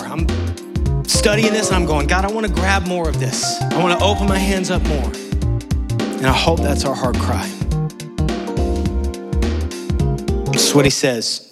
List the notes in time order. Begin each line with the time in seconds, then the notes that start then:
Already playing: G3 C4 D#4 F4
0.00 closed hi-hat
0.19 C2, kick, closed hi-hat
0.28 F2, snare, closed hi-hat
0.47 closed hi-hat
0.57 closed hi-hat
0.76 D#2, kick, closed hi-hat
0.86 C#3, kick, closed hi-hat
1.05 closed hi-hat
1.15 C#3 D#4 C5, kick, closed hi-hat
1.33 C#3, closed hi-hat
1.43 G4 D#5, snare, closed hi-hat
1.62 F4 C#5, closed hi-hat
1.71 C2 A#3 D4 D#4 F4, kick, closed hi-hat
1.90 C#2, closed hi-hat
2.00 C2, closed hi-hat
2.19 closed hi-hat
2.29 closed hi-hat
2.47 A#1, closed hi-hat
2.57 D#2, snare, closed hi-hat
2.76 closed hi-hat
2.86 closed hi-hat
3.04 C2, closed hi-hat
3.14 C3, closed hi-hat
3.33 snare, closed hi-hat
3.43 C3 F5, closed hi-hat
3.61 C3 G5, closed hi-hat
3.71 A#3 D4 D#4 F4 G5, snare, closed hi-hat
3.90 A#5, closed hi-hat
3.99 F2, closed hi-hat
4.18 B1, closed hi-hat
4.28 A#1 G#3 C4 D4 G4, kick, closed hi-hat, crash
4.47 closed hi-hat
4.57 closed hi-hat
4.75 G#1, kick, closed hi-hat
4.85 C2, snare, closed hi-hat
5.04 closed hi-hat
5.14 open hi-hat
5.32 A#1, kick, closed hi-hat
5.42 A#2, kick, closed hi-hat
5.61 closed hi-hat
5.71 A#2, kick, closed hi-hat
5.90 A#2, closed hi-hat
6.00 G#3 C4 D4 G4, snare, closed hi-hat
6.18 closed hi-hat
6.28 A#1, kick, open hi-hat
6.47 E2, closed hi-hat
6.57 D#2 F3 A#3 D4 F4, closed hi-hat
6.63 G3
6.76 closed hi-hat
6.86 closed hi-hat
7.04 D2, kick, closed hi-hat
7.14 F2, snare, closed hi-hat
7.33 closed hi-hat
7.43 open hi-hat
7.61 D#2, kick, closed hi-hat
7.71 D#3, closed hi-hat
7.90 closed hi-hat
8.00 D#3, closed hi-hat
8.18 D#3 G3 D#4, kick, closed hi-hat
8.29 F4, snare, closed hi-hat
8.47 D4 A#4, closed hi-hat
8.57 C#2 G3 C4 D#4 F4, kick, open hi-hat
8.75 D2, closed hi-hat
8.86 C#2, kick, closed hi-hat
9.04 closed hi-hat
9.14 closed hi-hat
9.33 C2, kick, closed hi-hat
9.42 D#2, snare, closed hi-hat
9.61 closed hi-hat
9.71 open hi-hat
9.90 C#2, kick, closed hi-hat
10.00 C#3 G#3 F4, kick, closed hi-hat
10.18 closed hi-hat
10.28 C#3 A#3 G4, kick, closed hi-hat
10.46 C#3 C4 G#4, closed hi-hat
10.56 C#4 A#4, snare, closed hi-hat
10.75 D#4 C5, closed hi-hat
10.85 A#3, kick, open hi-hat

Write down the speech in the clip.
I'm studying this and I'm going, God, I want to grab more of this. I want to open my hands up more. And I hope that's our heart cry. That's what he says.